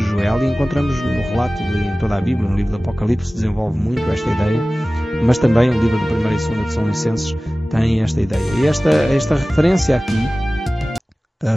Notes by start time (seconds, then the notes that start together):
Already playing: F3 F4 G4 A4 D5
0.18 F1 D#5
0.47 F1
0.76 F1 D#5
1.05 F1
1.34 F1 G5
1.64 F1
1.93 F1
2.22 F2
2.51 F1
2.80 F1
3.09 F1
3.38 F1
3.67 D#2 D#3 A#3 D#4 F4
3.96 D#2 A4
4.26 D#2
4.55 D#3
4.84 D#2 A#4
5.13 D#2
5.42 D#2 C5
5.71 D#2 A#4
6.01 D#2
6.30 D#2
6.59 D#2
6.88 D#3
7.17 D#2
7.46 D#2
7.75 D#2
8.04 D#2
8.33 G1 G3 D4 F4 A#4, kick, crash
8.48 mid tom
8.63 G1 D5
8.92 G1, snare
9.21 A1
9.50 G1 F5, kick
9.79 G1 G5, kick
10.08 G1, snare
10.37 A1
10.66 A#1 A#3 C5 D5 F5, kick, closed hi-hat
10.81 mid tom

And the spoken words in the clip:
Joel e encontramos no relato de, em toda a Bíblia, no livro do Apocalipse, desenvolve muito esta ideia, mas também o livro de 1 e 2 de São Licenses tem esta ideia. E esta, esta referência aqui uh,